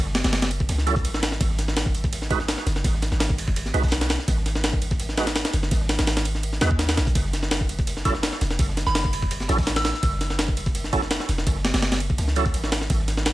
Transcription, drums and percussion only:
0.06 snare
0.15 snare, closed hi-hat, ride
0.24 snare, ride
0.33 snare, closed hi-hat, ride
0.42 snare, ride
0.51 closed hi-hat, ride
0.60 kick
0.69 snare, closed hi-hat, ride
0.78 snare
0.87 closed hi-hat, ride
0.96 kick, closed hi-hat
1.05 closed hi-hat, ride
1.14 snare
1.23 snare, closed hi-hat, ride
1.32 snare
1.40 kick, closed hi-hat, ride
1.50 snare
1.58 snare, closed hi-hat, ride
1.68 snare
1.77 snare, closed hi-hat, ride
1.86 kick
1.95 closed hi-hat, ride
2.04 kick, closed hi-hat
2.13 closed hi-hat, ride
2.22 snare
2.30 kick, snare, closed hi-hat, ride
2.40 snare
2.48 snare, closed hi-hat, ride
2.58 snare
2.67 snare, closed hi-hat, ride
2.76 snare
2.84 kick, closed hi-hat, ride
2.94 snare
3.02 snare, closed hi-hat, ride
3.12 snare
3.20 snare, closed hi-hat, ride
3.30 kick
3.38 closed hi-hat, ride
3.48 kick
3.56 closed hi-hat, ride
3.66 snare, closed hi-hat
3.74 snare, closed hi-hat, ride
3.83 kick, snare, closed hi-hat
3.88 snare, closed hi-hat
3.91 snare, closed hi-hat, ride
4.01 snare, ride
4.10 snare, closed hi-hat, ride
4.19 snare
4.28 kick, closed hi-hat, ride
4.37 snare
4.46 snare, closed hi-hat, ride
4.55 snare
4.64 snare, closed hi-hat, ride
4.73 kick
4.82 closed hi-hat, ride
4.91 kick, closed hi-hat
5.00 closed hi-hat, ride
5.09 snare
5.17 snare, closed hi-hat, ride
5.27 snare, ride
5.35 snare, closed hi-hat, ride
5.45 snare, ride
5.53 snare, closed hi-hat, ride
5.63 snare
5.71 kick, closed hi-hat, ride
5.81 snare
5.89 snare, closed hi-hat, ride
5.99 snare, ride
6.07 snare, closed hi-hat, ride
6.17 snare, ride
6.25 closed hi-hat, ride
6.35 snare
6.43 ride
6.53 snare
6.61 snare, closed hi-hat, ride
6.71 kick, snare
6.79 snare, closed hi-hat, ride
6.89 snare, closed hi-hat, ride
6.96 snare, ride
7.07 kick, closed hi-hat
7.15 kick, closed hi-hat, ride
7.25 snare
7.33 snare, closed hi-hat, ride
7.43 snare
7.51 snare, closed hi-hat, ride
7.61 kick
7.69 closed hi-hat, ride
7.79 kick, closed hi-hat
7.87 closed hi-hat, ride
7.96 snare
8.05 kick, snare, closed hi-hat, ride
8.15 snare
8.23 snare, closed hi-hat, ride
8.33 snare
8.41 snare, closed hi-hat, ride
8.51 snare
8.59 kick, closed hi-hat, ride
8.69 snare
8.77 snare, closed hi-hat, ride
8.87 snare
8.95 snare, closed hi-hat, ride
9.04 kick
9.13 closed hi-hat, ride
9.22 kick
9.31 closed hi-hat, ride
9.40 snare, closed hi-hat
9.49 snare, closed hi-hat, ride
9.58 kick, snare, closed hi-hat
9.63 snare, closed hi-hat
9.67 snare, closed hi-hat, ride
9.76 snare, ride
9.85 snare, closed hi-hat, ride
9.94 snare
10.03 kick, closed hi-hat, ride
10.13 snare
10.21 snare, closed hi-hat, ride
10.30 snare
10.38 snare, closed hi-hat, ride
10.48 kick
10.57 closed hi-hat, ride
10.66 kick, closed hi-hat
10.75 closed hi-hat, ride
10.84 snare
10.93 kick, closed hi-hat, ride
11.02 snare
11.11 snare, closed hi-hat, ride
11.20 snare
11.29 snare, closed hi-hat, ride
11.38 snare
11.47 kick, closed hi-hat, ride
11.56 snare
11.65 snare, closed hi-hat, ride
11.74 snare, ride
11.82 snare, closed hi-hat, ride
11.92 snare, ride
12.00 closed hi-hat, ride
12.10 kick
12.18 snare, closed hi-hat, ride
12.28 snare
12.35 closed hi-hat, ride
12.46 kick, closed hi-hat
12.54 closed hi-hat, ride
12.64 snare
12.72 snare, closed hi-hat, ride
12.81 snare
12.90 kick, closed hi-hat, ride
12.99 snare
13.08 snare, closed hi-hat, ride
13.17 snare
13.25 snare, closed hi-hat, ride

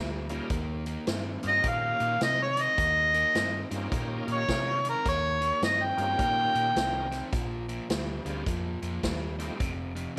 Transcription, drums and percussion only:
0.29 closed hi-hat
0.50 kick, closed hi-hat
0.86 closed hi-hat
1.07 snare, closed hi-hat
1.43 closed hi-hat
1.64 kick, closed hi-hat
2.00 closed hi-hat
2.21 snare, closed hi-hat
2.57 closed hi-hat
2.78 kick, closed hi-hat
3.14 closed hi-hat
3.35 snare, closed hi-hat
3.71 closed hi-hat
3.92 kick, closed hi-hat
4.28 closed hi-hat
4.49 kick, snare, closed hi-hat
4.85 closed hi-hat
5.06 kick, closed hi-hat
5.42 closed hi-hat
5.62 snare, closed hi-hat
5.98 closed hi-hat
6.19 kick, closed hi-hat
6.55 closed hi-hat
6.76 snare, closed hi-hat
7.12 snare, closed hi-hat
7.33 kick, closed hi-hat
7.69 closed hi-hat
7.90 snare, closed hi-hat
8.26 closed hi-hat
8.46 kick, closed hi-hat
8.82 closed hi-hat
9.03 kick, snare, closed hi-hat
9.40 closed hi-hat
9.60 kick, closed hi-hat
9.96 closed hi-hat

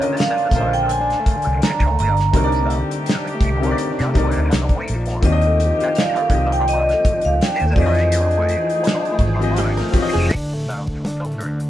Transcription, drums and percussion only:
0.02 closed hi-hat
0.17 snare, closed hi-hat
0.38 closed hi-hat
0.51 kick, closed hi-hat
0.74 closed hi-hat
0.89 closed hi-hat
1.10 snare, closed hi-hat
1.26 kick, closed hi-hat
1.42 closed hi-hat
1.62 snare, closed hi-hat
1.80 kick, closed hi-hat
1.99 closed hi-hat
2.17 snare, closed hi-hat
2.34 kick, closed hi-hat
2.52 closed hi-hat
2.70 closed hi-hat
2.91 closed hi-hat
3.06 snare, closed hi-hat
3.27 closed hi-hat
3.41 kick, closed hi-hat
3.63 closed hi-hat
3.78 closed hi-hat
3.99 snare, closed hi-hat
4.15 kick, closed hi-hat
4.32 closed hi-hat
4.51 snare, closed hi-hat
4.69 kick, closed hi-hat
4.88 closed hi-hat
5.06 snare, closed hi-hat
5.23 kick, closed hi-hat
5.41 closed hi-hat
5.60 closed hi-hat
5.80 closed hi-hat
5.95 snare, closed hi-hat
6.16 closed hi-hat
6.30 kick, closed hi-hat
6.52 closed hi-hat
6.68 closed hi-hat
6.89 snare, closed hi-hat
7.05 kick, closed hi-hat
7.21 closed hi-hat
7.41 snare, closed hi-hat
7.59 closed hi-hat
7.76 kick, open hi-hat
7.95 snare, closed hi-hat
8.12 closed hi-hat
8.31 closed hi-hat
8.49 closed hi-hat
8.70 closed hi-hat
8.84 snare, closed hi-hat
9.05 closed hi-hat
9.19 kick, closed hi-hat
9.42 closed hi-hat
9.56 closed hi-hat
9.77 snare, closed hi-hat
9.94 kick, closed hi-hat
10.09 closed hi-hat

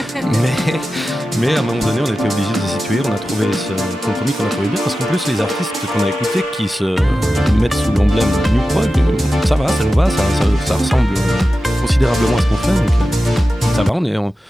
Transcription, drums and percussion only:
0.09 closed hi-hat, shaker
0.22 closed hi-hat, high conga, shaker
0.34 open hi-hat, shaker
0.46 closed hi-hat, mid tom, shaker
0.58 snare, closed hi-hat, high conga, shaker
0.71 closed hi-hat, shaker
0.83 open hi-hat, shaker
0.96 high conga, shaker
1.07 closed hi-hat, shaker
1.20 closed hi-hat, shaker
1.32 mid tom, open hi-hat, shaker
1.45 closed hi-hat, high conga, shaker
1.56 snare, closed hi-hat, shaker
1.69 closed hi-hat, shaker
1.81 mid tom, open hi-hat, shaker
1.94 closed hi-hat, shaker
2.06 closed hi-hat, shaker
2.19 closed hi-hat, high conga, shaker
2.30 open hi-hat, shaker
2.43 closed hi-hat, shaker
2.55 snare, closed hi-hat, high conga, shaker
2.68 closed hi-hat, shaker
2.80 open hi-hat, shaker
2.92 high conga, shaker
3.04 closed hi-hat, shaker
3.17 closed hi-hat, shaker
3.29 mid tom, open hi-hat, shaker
3.41 closed hi-hat, high conga, shaker
3.53 snare, closed hi-hat, shaker
3.66 closed hi-hat, shaker
3.78 mid tom, open hi-hat, high conga, shaker
3.91 closed hi-hat, shaker
4.02 closed hi-hat, shaker
4.15 closed hi-hat, high conga, shaker
4.27 open hi-hat, shaker
4.40 closed hi-hat, mid tom, shaker
4.52 snare, closed hi-hat, high conga, shaker
4.64 closed hi-hat, shaker
4.76 open hi-hat, shaker
4.89 high conga, shaker
5.01 closed hi-hat, shaker
5.14 closed hi-hat, shaker
5.25 mid tom, open hi-hat, shaker
5.38 closed hi-hat, high conga, shaker
5.50 snare, closed hi-hat, shaker
5.63 closed hi-hat, shaker
5.75 mid tom, open hi-hat, high conga, shaker
5.87 closed hi-hat, shaker
5.99 closed hi-hat, shaker
6.12 closed hi-hat, high conga, shaker
6.24 open hi-hat, shaker
6.37 closed hi-hat, shaker
6.98 kick, closed hi-hat, shaker
7.22 open hi-hat, shaker
7.35 closed hi-hat, shaker
7.47 kick, snare, closed hi-hat, shaker
7.60 closed hi-hat
7.71 open hi-hat, shaker
7.84 closed hi-hat, shaker
7.96 kick, closed hi-hat, shaker
8.09 closed hi-hat
8.21 open hi-hat, shaker
8.33 closed hi-hat, shaker
8.45 kick, snare, closed hi-hat, shaker
8.70 open hi-hat, shaker
8.82 closed hi-hat, shaker
8.94 kick, closed hi-hat, shaker
9.19 open hi-hat, shaker
9.32 closed hi-hat, shaker
9.43 kick, snare, closed hi-hat, shaker
9.56 closed hi-hat
9.68 open hi-hat, shaker
9.81 closed hi-hat, shaker
9.93 kick, closed hi-hat, shaker
10.05 closed hi-hat
10.17 open hi-hat, shaker
10.30 closed hi-hat, shaker
10.42 kick, snare, closed hi-hat, shaker
10.67 open hi-hat, shaker
10.79 closed hi-hat, shaker
10.91 kick, closed hi-hat, shaker
11.16 open hi-hat, shaker
11.28 closed hi-hat, shaker
11.40 kick, snare, closed hi-hat, shaker
11.53 closed hi-hat
11.65 open hi-hat, shaker
11.78 closed hi-hat, shaker
11.89 kick, closed hi-hat, shaker
12.02 closed hi-hat
12.14 open hi-hat, shaker
12.27 closed hi-hat, shaker
12.38 kick, snare, closed hi-hat, shaker
12.63 open hi-hat, shaker
12.76 closed hi-hat, shaker
12.88 kick, closed hi-hat, shaker
13.00 snare, closed hi-hat
13.12 open hi-hat, shaker
13.25 closed hi-hat, shaker
13.37 kick, snare, closed hi-hat, shaker
13.50 closed hi-hat
13.61 open hi-hat, shaker
13.74 closed hi-hat, shaker
13.86 kick, closed hi-hat

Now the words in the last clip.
mais, mais à un moment donné, on était obligé de se situer. On a trouvé ce compromis qu'on a trouvé bien parce qu'en plus, les artistes qu'on a écoutés qui se mettent sous l'emblème New Prog, ça va, ça nous va, ça, ça, ça ressemble euh, considérablement à ce qu'on fait. Donc euh, Mhm. ça va, on, est, on,